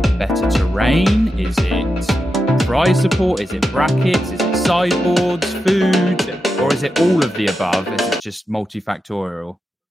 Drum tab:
HH |----------------|x-x-x-x-x-x-x-x-|x-x-x-x-x-x-x-x-|x-o-x-o-x-o-x-o-|
SD |o---o---o---o---|o---o---o---o---|o-o-o-o-o-o-o-o-|o-o-o-o-o-o-o-oo|
BD |o---o---o---o---|o---o---o---o---|o---o---o---o---|o---o---o---o---|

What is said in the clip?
better terrain is it prize support is it brackets is it sideboards food or is it all of the above? Is it just multifactorial?